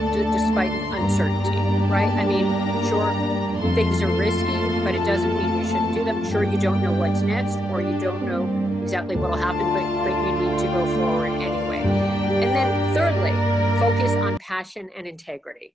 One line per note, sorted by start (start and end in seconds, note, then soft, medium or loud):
0.00 0.95 D2 soft
0.00 0.96 D2 soft
0.00 0.96 A3 soft
0.00 0.57 D4 soft
0.00 0.96 D4 soft
0.00 0.96 A4 soft
0.00 1.02 A4 soft
0.00 0.96 D5 soft
0.00 0.56 A5 medium
0.13 0.83 A3 soft
0.56 1.00 D4 soft
0.56 1.00 C6 medium
0.98 3.59 G2 soft
0.98 3.60 G2 medium
0.98 3.59 A#3 soft
0.98 3.59 D4 soft
0.98 3.59 G4 soft
0.98 3.59 D5 soft
0.98 1.86 A#5 medium
1.44 2.14 G4 soft
1.86 2.57 D4 soft
1.86 2.29 A5 medium
2.29 3.01 G4 soft
2.29 3.62 A#5 medium
2.74 3.45 A#3 soft
3.19 3.63 D4 soft
3.61 6.32 F2 soft
3.61 6.32 F2 medium
3.61 6.32 A3 medium
3.61 6.32 F4 soft
3.61 6.31 A4 soft
3.61 4.94 C6 medium
4.08 4.80 A4 soft
4.53 5.25 F4 soft
4.96 5.71 A4 soft
4.96 6.35 A5 medium
5.43 6.17 A3 soft
5.89 6.36 F4 soft
6.35 8.92 G2 soft
6.35 9.12 G2 soft
6.35 7.63 A#3 soft
6.35 7.63 D4 soft
6.35 8.92 G4 soft
6.35 8.92 D5 soft
6.35 7.73 G5 medium
6.82 7.57 G4 soft
7.29 8.04 D4 soft
7.76 8.20 D4 soft
7.76 8.51 G4 soft
8.22 8.97 A#3 soft
8.22 8.70 C4 soft
8.69 9.15 A#3 soft
8.69 9.15 D4 soft
9.14 11.80 D2 soft
9.14 10.47 D3 medium
9.14 11.81 A3 soft
9.14 14.37 D4 soft
9.14 11.80 F4 soft
9.14 11.81 F4 medium
9.14 14.37 D5 soft
9.14 10.47 A5 medium
9.60 10.33 F4 soft
10.06 10.78 D4 soft
10.51 11.23 F4 soft
10.51 11.40 G5 medium
10.95 11.67 A3 soft
11.40 11.84 D4 soft
11.40 11.84 F5 medium
11.84 14.37 G2 soft
11.84 13.13 G2 medium
11.84 14.37 G2 soft
11.84 14.37 A#3 soft
11.84 13.14 G4 soft
11.84 14.37 A#4 soft
11.84 12.95 G5 medium
12.29 12.99 G4 soft
12.73 13.43 D4 soft
12.95 13.16 D#5 medium
13.15 13.87 G4 soft
13.15 14.37 A#4 medium
13.15 14.37 D5 medium
13.60 14.32 A#3 soft
14.05 14.37 D4 soft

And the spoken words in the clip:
despite uncertainty, right? I mean, Sure, things are risky, but it doesn't mean you shouldn't do them. Sure, you don't know what's next or you don't know exactly what will happen, but but you need to go forward anyway. Mm-hmm. And then thirdly, focus on passion and integrity.